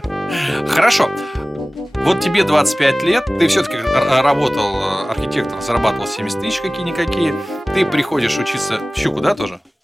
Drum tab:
SD |--o-o-ooooo---o-oo|--o-o-ooooo---o-oo|-oooooo-o-oo-o-oo-|--o-o-ooooo---o-oo|
BD |o-----------o-----|o-----------o-----|o-------o---o-----|o-----------o-----|

SD |--o-o-ooooo---o-oo|
BD |o-----------o-----|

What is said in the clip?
Хорошо. Вот тебе 25 лет, ты все-таки работал э, архитектором, зарабатывал 70 тысяч какие-никакие. Ты приходишь учиться в Щуку, да, тоже?